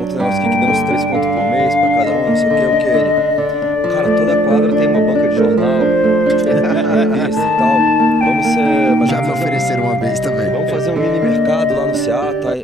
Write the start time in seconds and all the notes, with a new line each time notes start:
Already playing: F#3 D4
0.20 G2 G5
0.44 A#3
0.68 D3
0.90 D4
1.13 D3 F5
1.37 D4
1.59 D3
1.83 D4
2.04 D3 D#5
2.27 A#3
2.50 D3
2.72 D4
2.94 D3
3.17 D4
3.38 D3 D5
3.62 D4
3.84 F3
4.05 A3
4.27 D4
4.50 A3
4.72 D4 D5
4.94 A3 D#5
5.15 D4 D5
5.37 A3 A#4
5.57 F3 C5
5.81 D4
6.04 A3
6.26 D4
6.47 A3 D5
6.70 D4
6.93 A3
7.14 D4
7.33 D#3 A5
7.58 A#3
7.79 D#4
8.00 A#3
8.21 D#4 G5
8.45 A#3
8.65 D#4
8.87 A#3
9.09 C3 F5
9.32 C4
9.55 G3
9.78 G4
10.01 G3 D#5
10.24 G4
10.48 G3
10.73 G4
10.96 D3 D#5
11.22 A#3
11.47 D4
11.70 G4
11.94 D4
11.98 D5
12.22 G4
12.47 D4